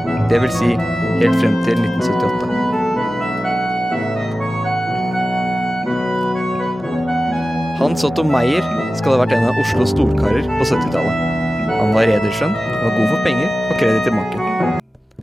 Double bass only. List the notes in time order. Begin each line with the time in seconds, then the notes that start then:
0.05 E2
1.02 A1
1.99 B1
2.95 B1
3.92 A1
4.88 B1
5.86 B1
6.83 E2
7.81 E2
8.78 A1
9.74 G1
10.71 E2
11.68 A1
12.65 B1
14.61 E2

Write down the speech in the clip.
det vil si helt frem til 1978. Hans Otto Meyer skal ha vært en av Oslos storkarer på 70-tallet. Han var rederskjønn, var god for penger og kreditt i banken.